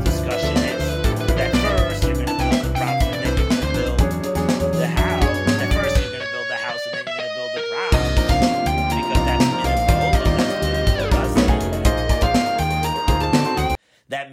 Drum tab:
CC |----------------|----------------|----------------|x---------------|
HH |xxxx-xoxxxxx-xxx|xxxx-xoxxxxx-xxx|xxxx-xoxxxxx-xxx|----------------|
SD |---oo-------o---|---oo-----o-o---|---oo-------o---|----------------|
BD |o-------o-o---o-|o-------o--o----|o-------o-o---o-|o---------------|

CC |x---------------|----------------|----------------|
HH |-xxx-xxxxxxx--xx|xxxx-xxxxxxx-xxx|xxxx-xxxxxxx-xxx|
SD |---oo-----o-o---|---oo-----o-o---|----o-------o---|
BD |o-oo------o-----|o-oo----o-o--o--|o-oo------o-----|